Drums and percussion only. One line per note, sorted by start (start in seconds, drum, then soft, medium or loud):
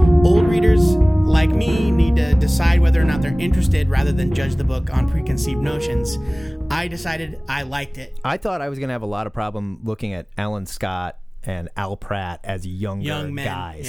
0.02 kick medium
0.02 closed hi-hat medium
0.35 snare loud
0.35 closed hi-hat loud
0.68 kick medium
0.68 closed hi-hat medium
1.01 kick medium
1.01 closed hi-hat medium
1.33 kick medium
1.33 closed hi-hat medium
1.68 snare loud
1.68 closed hi-hat medium
2.00 kick medium
2.00 closed hi-hat medium
2.33 kick loud
2.33 closed hi-hat loud
2.66 kick medium
2.66 closed hi-hat medium
2.98 snare medium
2.98 closed hi-hat medium
3.32 closed hi-hat medium
3.51 kick medium
3.51 closed hi-hat soft
3.65 closed hi-hat medium
3.97 kick medium
3.97 closed hi-hat medium
4.31 snare loud
4.31 closed hi-hat medium
4.64 kick medium
4.64 closed hi-hat medium
4.96 kick loud
4.96 closed hi-hat loud
5.29 kick medium
5.29 closed hi-hat medium
5.62 snare medium
5.62 closed hi-hat medium
5.95 kick medium
5.95 closed hi-hat medium
6.15 closed hi-hat soft
6.28 kick medium
6.28 closed hi-hat medium
6.47 closed hi-hat soft
6.60 kick medium
6.60 closed hi-hat medium
6.94 snare loud
6.94 closed hi-hat medium
7.27 kick medium
7.27 closed hi-hat medium
7.60 kick loud
7.60 closed hi-hat loud
7.93 kick medium
7.93 closed hi-hat medium
8.25 snare loud
8.25 closed hi-hat medium
8.45 closed hi-hat soft
8.59 closed hi-hat medium
8.78 kick medium
8.92 closed hi-hat medium
9.24 kick medium
9.24 closed hi-hat medium
9.45 snare soft
9.57 snare medium
9.57 closed hi-hat medium
9.91 kick medium